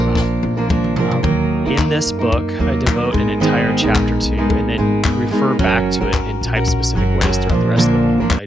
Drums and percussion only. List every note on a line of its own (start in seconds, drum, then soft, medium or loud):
0.15 kick medium
0.15 snare medium
0.43 high tom medium
0.70 kick loud
0.70 mid tom medium
0.84 mid tom medium
0.96 floor tom medium
1.11 floor tom medium
1.24 kick loud
1.78 kick medium
1.78 clap medium
2.32 kick medium
2.87 kick loud
2.87 clap loud
3.14 kick medium
3.95 kick medium
3.95 clap loud
4.50 kick medium
5.04 kick loud
5.04 clap loud
5.59 kick loud
6.13 kick medium
6.13 clap medium
6.68 kick medium
7.22 kick loud
7.22 clap loud
7.50 kick medium
8.30 kick loud
8.30 clap medium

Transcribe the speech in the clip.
about. Um, in this book, I devote an entire chapter to, and then refer back to it in type specific ways throughout the rest of the book. But I